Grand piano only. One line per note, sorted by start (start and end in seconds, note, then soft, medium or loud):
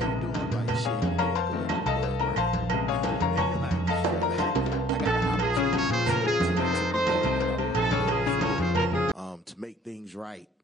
0.01 1.32 C3 medium
0.01 1.32 C#3 soft
0.01 1.32 G#3 medium
0.85 1.17 G#4 medium
0.85 1.17 C#5 medium
0.85 1.17 F5 medium
0.85 1.16 G#5 medium
1.18 1.35 A#4 medium
1.18 1.35 C#5 medium
1.18 1.35 F5 medium
1.18 1.35 A#5 loud
1.36 1.83 C5 medium
1.36 1.83 F5 medium
1.36 1.83 A5 medium
1.36 1.83 C6 loud
1.52 1.75 D#3 medium
1.52 1.75 A3 medium
1.52 1.75 C4 medium
1.87 2.18 A4 medium
1.87 2.18 D#5 medium
1.87 2.18 F5 medium
1.87 2.18 A5 loud
2.20 2.35 D#3 soft
2.20 2.35 A3 soft
2.20 2.36 C4 medium
2.20 2.37 A#4 medium
2.20 2.36 A#5 medium
2.37 2.84 C5 medium
2.37 2.84 F5 medium
2.37 2.69 A5 medium
2.37 2.84 C6 loud
2.71 4.02 C3 medium
2.71 4.01 C#3 medium
2.71 4.01 G#3 medium
2.88 3.19 G#4 medium
2.88 3.19 C#5 loud
2.88 3.19 F5 medium
2.88 3.19 G#5 loud
3.22 3.38 A#4 medium
3.22 3.37 C#5 medium
3.22 3.38 F5 medium
3.22 3.37 A#5 loud
3.38 3.85 C#5 medium
3.38 3.85 G#5 medium
3.38 3.85 A#5 medium
3.38 3.85 C#6 loud
3.89 4.20 A4 medium
3.89 4.20 D#5 medium
3.89 4.20 F5 medium
3.89 4.20 A5 loud
4.05 4.27 D#3 medium
4.05 4.28 A3 medium
4.05 4.28 C4 medium
4.23 4.39 A#4 medium
4.23 4.38 A#5 loud
4.40 4.86 C5 medium
4.40 4.86 F5 medium
4.40 4.86 A5 medium
4.40 4.86 C6 medium
5.56 5.84 C#3 loud
5.56 5.84 C#4 loud
5.56 5.84 C#5 loud
5.90 6.18 F3 medium
5.90 6.18 F4 medium
5.90 6.18 G#4 medium
6.23 6.51 F3 medium
6.23 6.51 F4 medium
6.23 6.51 G#4 medium
6.57 6.71 C3 loud
6.57 6.71 C4 loud
6.57 6.71 C5 loud
6.75 7.02 C3 medium
6.75 7.02 C4 medium
6.75 7.02 C5 medium
7.08 7.22 D#3 medium
7.08 7.22 D#4 medium
7.08 7.22 F4 medium
7.25 7.52 C3 medium
7.25 7.52 C4 medium
7.25 7.52 C5 medium
7.58 7.86 C3 medium
7.58 7.86 C4 medium
7.58 7.86 C5 medium
7.92 8.19 C#3 loud
7.92 8.19 C#4 medium
7.92 8.20 C#5 loud
8.26 8.53 C#3 loud
8.26 8.53 C#4 loud
8.26 8.54 C#5 loud
8.59 8.87 F3 medium
8.59 8.87 F4 medium
8.59 8.87 G#4 medium
8.93 9.12 F3 medium
8.93 9.12 F4 medium
8.93 9.12 G#4 medium